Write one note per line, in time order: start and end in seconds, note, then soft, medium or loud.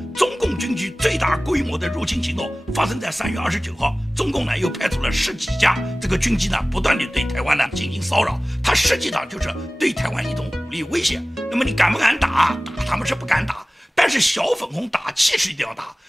0.00 0.11 E2 medium
0.00 0.43 G#3 loud
0.00 0.43 B3 medium
0.00 0.43 D#4 medium
0.00 0.43 E4 medium
0.00 0.43 G#4 loud
0.15 0.42 B4 loud
0.43 0.67 E2 loud
0.43 1.01 B4 loud
0.57 0.98 G#3 medium
0.57 0.98 B3 medium
0.57 0.98 D#4 medium
0.57 0.98 E4 medium
0.57 0.98 G#4 medium
0.99 1.47 B1 medium
0.99 1.25 E5 loud
1.27 1.93 G#3 medium
1.27 1.93 B3 medium
1.27 1.93 D#4 medium
1.27 1.93 E4 medium
1.27 1.93 F#4 medium
1.27 1.82 D#5 loud
1.55 2.03 E2 medium
1.83 2.41 D#5 loud
2.11 2.35 E2 loud
2.39 2.56 G#3 medium
2.39 2.56 A3 medium
2.39 2.56 C#4 medium
2.39 2.56 E4 medium
2.39 2.56 G#4 medium
2.39 3.47 C#5 loud
2.67 2.91 A1 medium
2.67 3.00 G#3 medium
2.67 3.00 A3 medium
2.67 3.00 C#4 medium
2.67 3.00 E4 medium
2.67 3.00 F#4 medium
3.23 3.71 E2 medium
3.23 3.89 G#3 medium
3.23 3.89 A3 medium
3.23 3.89 C#4 medium
3.23 3.89 E4 medium
3.23 3.89 G#4 loud
3.80 4.27 A1 medium
4.36 4.59 A1 medium
4.63 4.88 G#3 medium
4.63 4.88 B3 medium
4.63 4.88 D#4 medium
4.63 4.88 E4 medium
4.63 4.88 G#4 medium
4.63 4.76 B4 loud
4.92 5.15 E1 loud
4.92 5.44 B4 loud
5.06 5.47 G#3 medium
5.06 5.47 B3 medium
5.06 5.47 D#4 medium
5.06 5.47 E4 medium
5.06 5.47 G#4 medium
5.48 5.95 B1 medium
5.48 5.74 E5 loud
5.76 6.41 G#3 medium
5.76 6.41 B3 medium
5.76 6.41 E4 medium
5.76 6.41 G#4 medium
5.76 6.56 E5 loud
6.04 6.51 E1 medium
6.60 6.84 E1 medium
6.88 7.04 F#3 medium
6.88 7.04 B3 medium
6.88 7.04 E4 medium
6.88 7.05 F#4 medium
6.88 7.05 B4 medium
6.88 7.01 C#5 loud
7.16 7.40 B1 medium
7.16 7.49 F#3 medium
7.16 7.49 B3 medium
7.16 7.49 E4 medium
7.16 7.49 F#4 medium
7.16 7.68 B4 loud
7.16 7.49 B4 medium
7.72 8.19 F#2 medium
7.72 8.37 F#3 medium
7.72 8.37 B3 medium
7.72 8.38 E4 medium
7.72 8.38 F#4 medium
7.72 8.38 C#5 medium
8.28 8.76 B1 medium
8.84 9.08 E2 medium
8.84 9.40 B3 medium
8.84 9.40 D#4 medium
8.84 9.41 E4 medium
8.84 9.41 G#4 medium
8.84 9.13 B4 medium
8.84 9.41 B4 medium
9.12 9.38 D#5 loud
9.40 9.64 E2 medium
9.40 9.98 D#5 loud
9.54 9.95 B3 medium
9.54 9.95 D#4 medium
9.54 9.95 E4 medium
9.54 9.95 G#4 medium
9.54 9.95 C#5 medium
9.96 10.44 B1 loud
9.96 10.23 E5 loud
10.24 10.90 B3 medium
10.24 10.90 D#4 medium
10.24 10.90 E4 medium
10.24 10.90 G#4 medium
10.24 10.90 B4 medium
10.24 10.37 D#5 loud
10.53 11.00 E2 medium
10.53 11.39 B4 loud
11.09 11.32 E2 loud
11.37 11.53 A3 medium
11.37 11.53 C#4 medium
11.37 11.53 E4 medium
11.37 11.53 G#4 medium
11.37 11.53 A4 medium
11.37 11.92 C#5 loud
11.65 11.88 A1 loud
11.65 11.97 A3 medium
11.65 11.97 C#4 medium
11.65 11.97 E4 medium
11.65 11.98 G#4 medium
11.65 11.98 B4 medium
11.93 12.45 C#5 loud
12.21 12.68 E2 medium
12.21 12.47 A3 medium
12.21 12.49 C#4 medium
12.21 12.49 E4 medium
12.21 12.49 G#4 medium
12.21 12.48 A4 medium
12.49 13.38 A3 medium
12.49 13.39 B3 medium
12.49 13.39 D#4 medium
12.49 13.39 F#4 medium
12.49 13.39 A4 medium
12.49 12.76 D#5 loud
12.77 13.24 B1 medium
12.77 13.06 D#5 loud
13.05 13.57 C#5 medium
13.33 13.45 B1 medium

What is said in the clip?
中共军机最大规模的入侵行动发生在三月二十九号，中共呢又派出了十几架这个军机呢，不断地对台湾呢进行骚扰，它实际上就是对台湾一种武力威胁。那么你敢不敢打？打他们是不敢打，但是小粉红打气是一定要打。